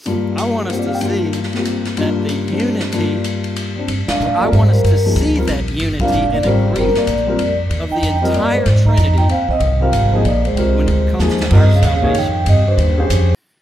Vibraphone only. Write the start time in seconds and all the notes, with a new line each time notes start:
4.09 F5
4.41 D5
4.52 C5
4.72 A#4
6.01 F5
6.34 D5
6.48 C5
6.80 A#4
6.98 D5
7.92 G5
8.23 D#5
8.36 D5
8.55 C5
8.86 A#5
9.18 G5
9.31 F5
9.51 D#5
9.82 F5
10.15 D#5
10.26 D5
10.47 C5
11.54 D#5
11.75 F5
11.95 F5
12.18 G5
12.49 D#5
12.68 C5